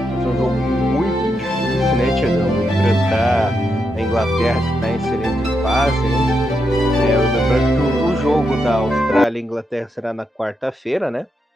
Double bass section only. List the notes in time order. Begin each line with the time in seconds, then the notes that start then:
Already playing: C2
1.41 C2
2.25 F1
2.69 G1
3.99 E1
5.24 C2
6.51 B1
7.35 C2
7.79 D2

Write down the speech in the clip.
Vai ser um jogo muito difícil, né, Tiagão? Vai uhum. enfrentar a Inglaterra, que está em excelente fase, hein? É, lembrando que o, o, jogo da Austrália e Inglaterra será na quarta-feira, né?